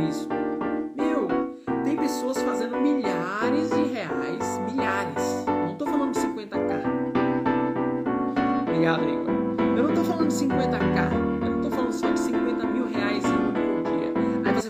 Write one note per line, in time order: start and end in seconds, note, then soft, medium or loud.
0.00 0.19 D#3 medium
0.00 0.19 A#3 medium
0.00 0.19 D4 medium
0.00 0.19 F4 medium
0.00 0.19 G4 medium
0.30 0.52 D#3 medium
0.30 0.52 A#3 medium
0.30 0.52 D4 medium
0.30 0.52 F4 medium
0.30 0.52 G4 medium
0.61 0.76 D#3 medium
0.61 0.76 A#3 medium
0.61 0.76 D4 medium
0.61 0.76 F4 medium
0.61 0.76 G4 medium
0.99 1.20 B3 medium
0.99 1.20 C#4 medium
0.99 1.20 E4 medium
0.99 1.20 G4 medium
1.29 1.37 B3 medium
1.29 1.37 C#4 medium
1.29 1.37 E4 medium
1.29 1.37 F#4 loud
1.67 1.88 C3 medium
1.67 1.88 A#3 medium
1.67 1.88 E4 medium
1.67 1.88 F#4 medium
1.67 1.88 G4 medium
1.97 2.24 B3 medium
1.97 2.24 D4 medium
1.97 2.24 F#4 medium
1.97 2.24 A4 medium
2.36 2.62 B3 medium
2.36 2.62 D4 medium
2.36 2.62 F#4 medium
2.36 2.62 A4 medium
2.73 2.94 B3 medium
2.73 2.94 D4 medium
2.73 2.95 F#4 medium
2.73 2.95 B4 medium
3.04 3.19 B3 medium
3.04 3.19 D4 medium
3.04 3.19 F#4 medium
3.04 3.19 A4 medium
3.41 3.63 A2 medium
3.41 3.63 C4 medium
3.41 3.63 E4 medium
3.41 3.63 G4 medium
3.41 3.63 B4 medium
3.71 3.79 A2 medium
3.71 3.79 C4 medium
3.71 3.79 E4 medium
3.71 3.79 G4 medium
3.71 3.79 B4 loud
4.09 4.31 D3 medium
4.09 4.31 C4 medium
4.09 4.31 F4 medium
4.09 4.31 F#4 medium
4.09 4.31 A#4 medium
4.40 4.67 G2 medium
4.40 4.67 B3 medium
4.40 4.67 D4 medium
4.40 4.67 F#4 medium
4.40 4.67 A4 medium
4.78 5.05 G2 medium
4.78 5.05 B3 medium
4.78 5.05 D4 medium
4.78 5.05 F#4 medium
4.78 5.05 A4 medium
5.16 5.38 G2 medium
5.16 5.38 B3 medium
5.16 5.38 D4 medium
5.16 5.38 F#4 medium
5.16 5.38 B4 medium
5.47 5.62 G2 medium
5.47 5.62 B3 medium
5.47 5.62 D4 medium
5.47 5.62 F#4 medium
5.47 5.62 A4 loud
5.86 6.07 D3 medium
5.86 6.07 C4 medium
5.86 6.07 E4 medium
5.86 6.07 F4 medium
5.86 6.07 A4 medium
6.16 6.23 D3 medium
6.16 6.23 C4 medium
6.16 6.23 E4 medium
6.16 6.23 F4 medium
6.16 6.23 A4 loud
6.54 6.75 G2 medium
6.54 6.75 B3 medium
6.54 6.75 D4 medium
6.54 6.75 F4 medium
6.54 6.75 G#4 medium
6.54 6.68 D5 medium
6.69 6.83 G5 medium
6.84 7.06 C3 medium
6.84 7.06 B3 medium
6.84 7.06 D4 medium
6.84 7.06 E4 medium
6.84 7.06 G4 medium
7.15 7.36 C3 loud
7.15 7.36 B3 medium
7.15 7.36 D4 medium
7.15 7.36 E4 medium
7.15 7.36 G4 loud
7.45 7.67 C3 medium
7.45 7.67 B3 medium
7.45 7.67 D4 medium
7.45 7.67 E4 medium
7.45 7.67 A4 loud
7.75 7.97 C3 medium
7.75 7.97 B3 medium
7.75 7.97 D4 medium
7.75 7.97 E4 medium
7.75 7.97 G4 medium
8.06 8.27 B2 medium
8.06 8.27 A3 medium
8.06 8.27 C#4 medium
8.06 8.27 D4 medium
8.06 8.27 F#4 medium
8.36 8.58 B2 loud
8.36 8.58 A3 loud
8.36 8.58 C#4 medium
8.36 8.58 D4 loud
8.36 8.58 F#4 loud
8.67 8.88 G#3 medium
8.67 8.88 B3 medium
8.67 8.88 D4 medium
8.67 8.88 E4 loud
8.97 9.19 G#3 medium
8.97 9.19 B3 medium
8.97 9.19 D4 medium
8.97 9.19 E4 loud
9.27 9.49 A2 medium
9.27 9.49 G3 medium
9.27 9.49 B3 medium
9.27 9.49 C4 medium
9.27 9.49 E4 medium
9.58 9.80 A2 loud
9.58 9.80 G3 medium
9.58 9.80 B3 loud
9.58 9.80 C4 loud
9.58 9.80 E4 loud
9.88 10.10 A2 medium
9.88 10.10 G3 medium
9.88 10.10 B3 medium
9.88 10.10 C4 medium
9.88 10.10 E4 loud
10.19 10.41 A2 medium
10.19 10.41 G3 medium
10.19 10.41 B3 medium
10.19 10.41 C4 medium
10.19 10.41 E4 medium
10.50 10.71 E2 medium
10.50 10.71 G3 medium
10.50 10.71 B3 medium
10.50 10.71 D4 medium
10.50 10.71 F#4 loud
10.80 11.02 E2 loud
10.80 11.02 G3 loud
10.80 11.02 B3 medium
10.80 11.02 D4 medium
10.80 11.02 F#4 loud
11.11 11.33 D#2 loud
11.11 11.32 G3 medium
11.11 11.33 A#3 medium
11.11 11.33 C#4 medium
11.11 11.33 F4 loud
11.41 11.63 D#2 medium
11.41 11.63 G3 medium
11.41 11.63 A#3 medium
11.41 11.63 C#4 medium
11.41 11.63 F4 medium
11.72 11.93 D3 medium
11.72 11.93 A3 medium
11.72 11.93 C4 medium
11.72 11.93 E4 medium
11.72 11.94 F4 loud
12.03 12.24 D3 loud
12.03 12.24 A3 medium
12.03 12.24 C4 medium
12.03 12.24 E4 loud
12.03 12.24 F4 loud
12.33 12.54 D3 medium
12.33 12.55 A3 medium
12.33 12.55 C4 medium
12.33 12.55 E4 medium
12.33 12.55 F4 loud
12.63 12.85 D3 medium
12.63 12.85 A3 medium
12.63 12.85 C4 medium
12.63 12.85 E4 medium
12.63 12.85 F4 medium
12.94 13.16 B2 medium
12.94 13.16 A3 medium
12.94 13.16 C#4 medium
12.94 13.16 D4 medium
12.94 13.16 F4 medium
13.24 13.46 B2 loud
13.24 13.46 A3 medium
13.24 13.46 C#4 loud
13.24 13.46 D4 loud
13.24 13.46 F4 loud
13.55 13.76 G#3 medium
13.55 13.76 B3 medium
13.55 13.76 D4 medium
13.55 13.76 E4 loud
13.85 14.07 G#3 medium
13.85 14.07 B3 medium
13.85 14.07 D4 medium
13.85 14.07 E4 medium
13.85 14.13 G#5 medium
14.15 14.37 A2 medium
14.15 14.37 G3 medium
14.15 14.37 B3 medium
14.15 14.37 C4 medium
14.15 14.37 E4 loud
14.46 14.61 A2 loud
14.46 14.61 G3 loud
14.46 14.61 B3 loud
14.46 14.61 C4 medium
14.46 14.61 G4 loud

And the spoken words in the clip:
isso. Meu, tem pessoas fazendo milhares de reais, milhares. Eu não estou falando de 50k. Obrigado, Igor. Eu não estou falando de 50k. Eu não estou falando só de 50 mil reais em um único dia. Aí você